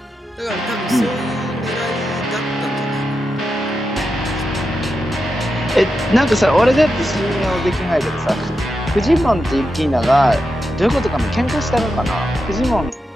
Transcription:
0.50 1.64 F2 medium
0.50 1.64 C3 medium
0.50 1.65 F3 medium
0.50 1.65 G#3 medium
0.50 1.65 C4 medium
0.50 1.65 F4 medium
1.66 2.22 F2 medium
1.66 2.22 C3 medium
1.66 2.22 F3 medium
1.66 2.22 G#3 medium
1.66 2.23 C4 medium
1.66 2.23 F4 medium
2.23 3.37 C#3 medium
2.23 3.37 G#3 medium
2.23 3.38 C#4 medium
2.23 3.40 D#4 medium
2.23 3.38 G#4 medium
3.38 3.95 C#3 medium
3.38 3.95 G#3 medium
3.38 3.95 C#4 medium
3.38 3.98 D#4 medium
3.38 3.96 G#4 medium
3.96 4.24 F#1 medium
3.96 5.10 D#2 medium
3.96 5.11 A#2 medium
3.96 5.11 D#3 medium
3.96 5.13 F#3 medium
3.96 5.14 A#3 medium
3.96 5.14 D#4 medium
3.96 closed hi-hat medium
4.25 4.53 F#1 medium
4.25 closed hi-hat soft
4.55 4.82 F#1 medium
4.55 closed hi-hat soft
4.83 5.11 F#1 medium
4.83 closed hi-hat medium
5.12 5.41 F#1 medium
5.12 5.68 D#2 medium
5.12 5.68 A#2 medium
5.12 5.69 D#3 medium
5.12 5.70 F#3 medium
5.12 5.70 A#3 medium
5.12 5.71 D#4 medium
5.12 closed hi-hat medium
5.41 5.68 A#1 medium
5.41 closed hi-hat medium
5.69 5.97 F#1 medium
5.69 6.83 D#2 medium
5.69 6.83 A#2 medium
5.69 6.84 D#3 medium
5.69 6.84 F#3 medium
5.69 6.84 A#3 medium
5.69 6.84 D#4 medium
5.69 closed hi-hat medium
5.99 6.26 F#1 medium
5.99 closed hi-hat soft
6.27 6.55 F#1 medium
6.27 closed hi-hat medium
6.57 6.84 F#1 medium
6.57 snare soft
6.72 snare soft
6.85 7.15 F#1 medium
6.85 7.41 D#2 medium
6.85 7.42 A#2 medium
6.85 7.42 D#3 medium
6.85 7.42 F#3 medium
6.85 7.42 A#3 medium
6.85 7.43 D#4 medium
7.01 snare soft
7.15 7.42 A#1 medium
7.15 snare medium
7.30 snare medium
7.43 7.70 D#1 medium
7.43 7.71 D#2 loud
7.43 kick medium
7.43 crash medium
7.72 7.99 F1 medium
7.72 8.00 F2 medium
7.72 kick medium
7.72 closed hi-hat soft
8.01 8.55 D#1 medium
8.01 8.58 D#2 medium
8.01 closed hi-hat soft
8.29 snare loud
8.29 closed hi-hat medium
8.58 8.85 B1 medium
8.58 8.87 B2 medium
8.58 kick medium
8.58 closed hi-hat medium
8.86 9.41 D#1 medium
8.86 9.44 D#2 medium
8.86 kick medium
8.86 closed hi-hat medium
9.16 kick medium
9.16 closed hi-hat medium
9.44 10.00 F1 medium
9.44 10.02 F2 medium
9.44 kick medium
9.44 closed hi-hat soft
9.74 closed hi-hat medium
10.02 10.30 C#2 medium
10.02 10.31 C#3 medium
10.02 snare medium
10.02 closed hi-hat medium
10.32 10.86 D#1 medium
10.32 10.88 D#2 medium
10.32 kick medium
10.32 closed hi-hat medium
10.62 closed hi-hat medium
10.89 11.17 D#1 medium
10.89 11.18 D#2 loud
10.89 kick medium
10.89 closed hi-hat medium
11.19 11.46 F1 medium
11.19 11.47 F2 medium
11.19 kick medium
11.19 closed hi-hat medium
11.47 12.03 D#1 medium
11.47 12.05 D#2 medium
11.47 closed hi-hat medium
11.77 snare loud
11.77 closed hi-hat medium
12.05 12.33 B1 medium
12.05 12.34 B2 medium
12.05 kick medium
12.05 closed hi-hat medium
12.34 12.89 D#1 medium
12.34 12.89 D#2 medium
12.34 kick medium
12.34 closed hi-hat medium
12.64 kick medium
12.64 closed hi-hat medium

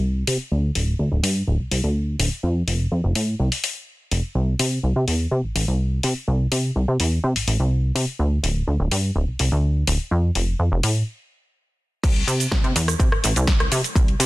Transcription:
0.00 0.24 C2 medium
0.27 0.37 C3 medium
0.27 open hi-hat medium
0.52 0.71 D2 medium
0.75 0.95 D1 medium
0.75 open hi-hat loud
0.99 1.09 D2 medium
1.12 1.21 D1 medium
1.23 1.43 G2 medium
1.23 open hi-hat loud
1.47 1.57 D1 medium
1.60 1.69 C2 soft
1.71 1.81 C2 medium
1.71 open hi-hat loud
1.84 2.16 D2 medium
2.19 2.29 D1 medium
2.19 open hi-hat loud
2.43 2.63 F2 loud
2.67 2.87 F1 medium
2.67 open hi-hat loud
2.92 3.01 F2 medium
3.04 3.13 F1 medium
3.15 3.35 A2 medium
3.15 open hi-hat loud
3.39 3.49 C2 medium
3.52 open hi-hat medium
3.64 open hi-hat medium
4.12 4.21 F1 medium
4.12 open hi-hat medium
4.35 4.55 C2 medium
4.59 4.79 C3 medium
4.59 open hi-hat loud
4.83 4.93 C2 medium
4.96 5.05 C3 medium
5.07 5.27 E2 medium
5.07 open hi-hat medium
5.31 5.41 C3 medium
5.44 5.53 A1 soft
5.55 5.65 A1 medium
5.55 open hi-hat medium
5.68 6.00 C2 medium
6.03 6.13 C3 medium
6.03 open hi-hat medium
6.28 6.47 C2 medium
6.52 6.71 C3 medium
6.52 open hi-hat loud
6.76 6.86 C2 medium
6.88 6.97 C3 medium
7.00 7.19 E2 medium
7.00 open hi-hat medium
7.24 7.33 C3 medium
7.36 7.45 A1 soft
7.36 open hi-hat medium
7.47 7.57 A1 medium
7.47 open hi-hat medium
7.60 7.92 C2 medium
7.95 8.05 C3 medium
7.95 open hi-hat medium
8.19 8.39 D2 medium
8.43 8.63 D1 medium
8.43 open hi-hat loud
8.68 8.77 D2 medium
8.80 8.89 D1 medium
8.91 9.11 G2 medium
8.91 open hi-hat medium
9.16 9.25 D1 medium
9.28 9.37 C2 soft
9.39 9.49 C2 medium
9.39 open hi-hat medium
9.52 9.84 D2 medium
9.87 9.97 D1 medium
9.87 open hi-hat medium
10.11 10.31 F2 medium
10.35 10.55 F1 medium
10.35 open hi-hat loud
10.59 10.69 F2 medium
10.72 10.81 F1 medium
10.83 11.03 A2 medium
10.83 open hi-hat medium
12.04 12.23 C2 loud
12.04 kick loud
12.04 closed hi-hat medium
12.04 crash loud
12.04 shaker soft
12.16 closed hi-hat soft
12.27 12.47 C3 medium
12.27 open hi-hat loud
12.27 shaker medium
12.40 closed hi-hat medium
12.40 shaker soft
12.52 12.61 C2 medium
12.52 kick loud
12.52 snare loud
12.52 closed hi-hat medium
12.52 shaker soft
12.64 12.73 C3 medium
12.64 closed hi-hat soft
12.76 12.95 E2 medium
12.76 open hi-hat loud
12.76 shaker medium
12.88 cross-stick medium
12.88 closed hi-hat medium
12.88 shaker soft
13.00 13.09 C3 loud
13.00 kick loud
13.00 closed hi-hat medium
13.00 shaker soft
13.12 13.21 A1 soft
13.12 cross-stick medium
13.24 13.34 A1 medium
13.24 open hi-hat loud
13.24 shaker medium
13.36 13.68 C2 medium
13.36 closed hi-hat medium
13.36 shaker soft
13.47 kick loud
13.47 snare loud
13.47 closed hi-hat medium
13.47 shaker soft
13.60 cross-stick medium
13.60 closed hi-hat soft
13.72 13.82 C3 loud
13.72 open hi-hat loud
13.72 shaker medium
13.84 closed hi-hat medium
13.84 shaker soft
13.95 14.15 C2 loud
13.95 kick loud
13.95 closed hi-hat medium
13.95 shaker soft
14.08 closed hi-hat soft
14.20 14.25 C3 medium
14.20 open hi-hat loud
14.20 shaker medium

